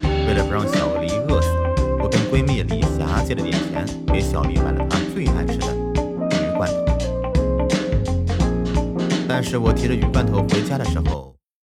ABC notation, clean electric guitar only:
X:1
M:4/4
L:1/16
Q:"Swing 16ths" 1/4=86
K:Dm
V:1 name="Clean electric guitar"
C z D z2 D z D z C z D z2 C A, | C z D z2 D z D z C z D z2 C B, | C z D z2 D z D z C z D z2 C B, | C z D z2 D z D z C z D z2 C B, |]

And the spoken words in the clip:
为了不让小黎饿死，我跟闺蜜李霞借了点钱，给小黎买了她最爱吃的鱼罐头。但是我提着鱼罐头回家的时候，